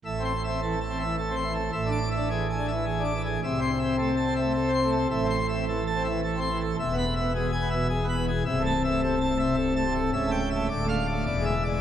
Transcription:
<<
  \new Staff \with { instrumentName = "Pipe organ" } { \time 3/4 \key a \minor \tempo 4 = 107 \tuplet 3/2 { e''8 c'''8 e''8 a'8 a''8 e''8 a'8 c'''8 a'8 } | \tuplet 3/2 { e''8 d'''8 e''8 gis'8 gis''8 e''8 gis'8 d'''8 gis'8 } | \tuplet 3/2 { e''8 c'''8 e''8 a'8 a''8 e''8 a'8 c'''8 a'8 } | \tuplet 3/2 { e''8 c'''8 e''8 a'8 a''8 e''8 a'8 c'''8 a'8 } |
\tuplet 3/2 { e''8 b''8 e''8 gis'8 gis''8 e''8 gis'8 b''8 gis'8 } | \tuplet 3/2 { e''8 a''8 e''8 a'8 a''8 e''8 a'8 a''8 a'8 } | \tuplet 3/2 { e''8 g''8 e''8 d''8 f''8 d''8 d''8 e''8 d''8 } | }
  \new Staff \with { instrumentName = "Pipe organ" } { \clef bass \time 3/4 \key a \minor << { a,16 c'16 r16 c'16 e16 r16 c'16 e16 r16 c'16 e16 r16 | a,16 d'16 r16 d'16 e16 r16 d'16 e16 r16 d'16 e16 r16 | c16 c'16 r16 c'16 a16 r16 c'16 a16 r16 c'16 a16 r16 | a,16 c'16 r16 c'16 e16 r16 c'16 e16 r16 c'16 e16 r16 |
e,16 b16 r16 b16 b,16 r16 b16 b,16 r16 b16 b,16 r16 | c,16 a16 r16 a16 c16 r16 a16 c16 r16 a16 c16 r16 | cis,16 a16 r16 a16 d,16 a16 r16 a16 e,16 gis16 r16 gis16 | } \\ { a,,2. | a,,2. | c,2. | a,,2. |
e,,2. | c,,2. | cis,,4 d,,4 e,,4 | } >> }
>>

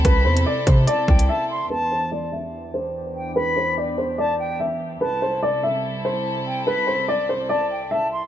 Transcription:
<<
  \new Staff \with { instrumentName = "Flute" } { \time 4/4 \key e \minor \tempo 4 = 145 b''4 r4 a''8 g''8 a''8 c'''8 | a''4 r2 r8 g''8 | b''4 r4 a''8 g''8 r4 | a''4 r2 r8 g''8 |
b''4 r4 a''8 g''8 a''8 c'''8 | }
  \new Staff \with { instrumentName = "Upright piano" } { \time 4/4 \key e \minor b'8 c''8 d''8 c''8 d''4 e''4 | b'8 c''8 d''8 e''4 c''4. | b'8 c''8 d''8 c''8 d''4 e''4 | b'8 c''8 d''8 e''4 c''4. |
b'8 c''8 d''8 c''8 d''4 e''4 | }
  \new Staff \with { instrumentName = "String section" } { \time 4/4 \key e \minor <c c' e' a'>1 | <e, e d' g'>1~ | <e, e d' g'>1 | <c, c e' a'>1~ |
<c, c e' a'>1 | }
  \new Staff \with { instrumentName = "Grand piano" } { \clef bass \time 4/4 \key e \minor <c e g a e'>1 | r1 | r1 | r1 |
r1 | }
  \new Staff \with { instrumentName = "808-style bass" } { \clef bass \time 4/4 \key e \minor c,8 e,8 r8 c8 r8 c,8 r4 | r1 | r1 | r1 |
r1 | }
  \new DrumStaff \with { instrumentName = "Drums" } \drummode { \time 4/4 <hh bd>8. hh16 r8 <hh bd>8 hh8 bd16 hh16 r4 | r4 r4 r4 r4 | r4 r4 r4 r4 | r4 r4 r4 r4 |
r4 r4 r4 r4 | }
>>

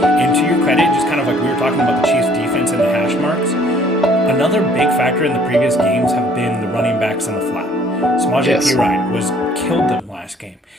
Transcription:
<<
  \new Staff \with { instrumentName = "Felt piano" } { \time 4/4 \key d \lydian \tempo 4 = 120 fis''4. gis''8 r4. fis''8 | e''4. d''8 r2 | e''4. fis''8 r4 d''8 e''8 | fis''4. e''8 r2 |
fis''4. gis''8 r4. fis''8 | }
  \new Staff \with { instrumentName = "Ambient pad" } { \time 4/4 \key d \lydian << { <fis b d' gis'>1 | <fis b cis' a'>1~ | <fis b cis' a'>1 | <fis b d' a'>1~ |
<fis b d' a'>1 | } \\ { e'1~ | e'1 | fis'1 | e'1 |
fis'1 | } >> }
>>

